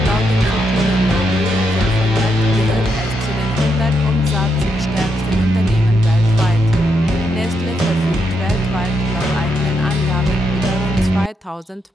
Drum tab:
CC |x-x-x-x-x-x-x---|x---------------|----------------|----------------|
RD |----------------|--x-x-x-x-x-x-x-|x-x-x-x-x-x-x-x-|x-x-x-x-x-x-x-x-|
SD |--o-o--o----o-o-|---oo-------oo--|---oo-------oo--|---oo-------o---|
FT |---------------o|----------------|----------------|----------------|
BD |o-o---o---o-----|o---------o---o-|o-----o-o-----o-|o---------o---o-|